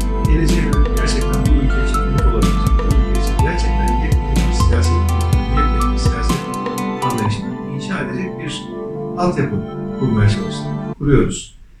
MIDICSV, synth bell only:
0, 0, Header, 1, 2, 480
1, 0, Start_track
1, 0, Tempo, 483871
1, 1445, Time_signature, 4, 2, 24, 8
1, 10849, End_track
2, 0, Start_track
2, 0, Title_t, "Synth bell"
2, 0, Program_c, 0, 98
2, 0, Note_on_c, 0, 83, 109
2, 679, Note_off_c, 0, 83, 0
2, 722, Note_on_c, 0, 86, 85
2, 1404, Note_off_c, 0, 86, 0
2, 1685, Note_on_c, 0, 89, 74
2, 1913, Note_off_c, 0, 89, 0
2, 1926, Note_on_c, 0, 88, 81
2, 2376, Note_off_c, 0, 88, 0
2, 2409, Note_on_c, 0, 86, 96
2, 2858, Note_off_c, 0, 86, 0
2, 3363, Note_on_c, 0, 81, 103
2, 4524, Note_off_c, 0, 81, 0
2, 4562, Note_on_c, 0, 84, 77
2, 5244, Note_off_c, 0, 84, 0
2, 5524, Note_on_c, 0, 88, 90
2, 5751, Note_on_c, 0, 86, 79
2, 5752, Note_off_c, 0, 88, 0
2, 6209, Note_off_c, 0, 86, 0
2, 6244, Note_on_c, 0, 84, 89
2, 6925, Note_off_c, 0, 84, 0
2, 6968, Note_on_c, 0, 83, 90
2, 7182, Note_off_c, 0, 83, 0
2, 7194, Note_on_c, 0, 83, 97
2, 8360, Note_off_c, 0, 83, 0
2, 8402, Note_on_c, 0, 86, 75
2, 9084, Note_off_c, 0, 86, 0
2, 9365, Note_on_c, 0, 89, 71
2, 9593, Note_off_c, 0, 89, 0
2, 9606, Note_on_c, 0, 88, 82
2, 10057, Note_off_c, 0, 88, 0
2, 10086, Note_on_c, 0, 86, 90
2, 10537, Note_off_c, 0, 86, 0
2, 10849, End_track
0, 0, End_of_file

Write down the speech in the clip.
Geleceğe dönük gerçekten bu ülke için umut olabilecek, bu ülke için gerçekten yepyeni bir siyaset kültürünü, yepyeni bir siyaset anlayışını inşa edecek bir altyapı kurmaya çalıştık. Kuruyoruz.